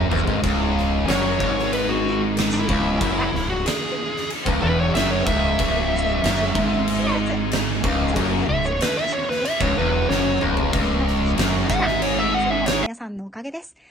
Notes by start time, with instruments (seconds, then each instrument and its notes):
0.10 fingered electric bass E1, distorted electric guitar E2, floor tom
0.26 fingered electric bass G#1, distorted electric guitar G#2, floor tom
0.43 fingered electric bass C#1, distorted electric guitar C#2, kick, crash
0.78 snare
1.06 fingered electric bass F#1, distorted electric guitar F#2, lead electric guitar C#5, crash
1.10 snare
1.40 fingered electric bass G#1, distorted electric guitar G#2, kick
1.59 snare
1.73 lead electric guitar B4, crash
1.89 lead electric guitar F#4
2.37 snare, crash
2.53 lead electric guitar E4
2.68 fingered electric bass C#1, distorted electric guitar C#2, kick
3.00 fingered electric bass F#1, distorted electric guitar F#2, kick, crash
3.33 fingered electric bass C#1, distorted electric guitar C#2, snare
3.50 lead electric guitar F#4
3.66 lead electric guitar G#4, snare, crash
4.17 snare
4.30 crash
4.46 fingered electric bass C#1, distorted electric guitar C#2, kick
4.62 fingered electric bass E1, distorted electric guitar E2, lead electric guitar B4
4.79 lead electric guitar C#5
4.94 fingered electric bass F#1, distorted electric guitar F#2, lead electric guitar E5, snare, crash
5.11 lead electric guitar C#5
5.26 fingered electric bass C#1, distorted electric guitar C#2, lead electric guitar E5, kick
5.59 fingered electric bass C#1, distorted electric guitar C#2, kick, crash
6.23 fingered electric bass F#1, distorted electric guitar F#2, snare, crash
6.55 fingered electric bass G#1, distorted electric guitar G#2, kick
6.88 crash
7.51 snare, crash
7.83 fingered electric bass C#1, distorted electric guitar C#2, kick
8.16 fingered electric bass F#1, distorted electric guitar F#2, kick, crash
8.48 fingered electric bass C#1, distorted electric guitar C#2, lead electric guitar E5
8.66 lead electric guitar C#5
8.80 lead electric guitar B4, snare, crash
8.97 lead electric guitar E5
9.13 lead electric guitar C#5
9.29 lead electric guitar B4, snare
9.45 lead electric guitar E5, crash
9.61 fingered electric bass C#1, distorted electric guitar C#2, lead electric guitar C#5, kick
9.77 fingered electric bass E1, distorted electric guitar E2, lead electric guitar B4
10.09 fingered electric bass F#1, distorted electric guitar F#2, lead electric guitar C#5, snare
10.41 fingered electric bass C#1, distorted electric guitar C#2, mid tom
10.57 floor tom
10.72 fingered electric bass C#1, distorted electric guitar C#2, kick, crash
11.07 snare
11.37 fingered electric bass F#1, distorted electric guitar F#2, snare, crash
11.69 fingered electric bass G#1, distorted electric guitar G#2, lead electric guitar F#5, kick
11.86 lead electric guitar E5, snare
12.02 lead electric guitar C#5, crash
12.18 lead electric guitar E5
12.34 lead electric guitar F#5
12.50 lead electric guitar E5
12.66 lead electric guitar C#5, snare, crash
12.83 lead electric guitar E5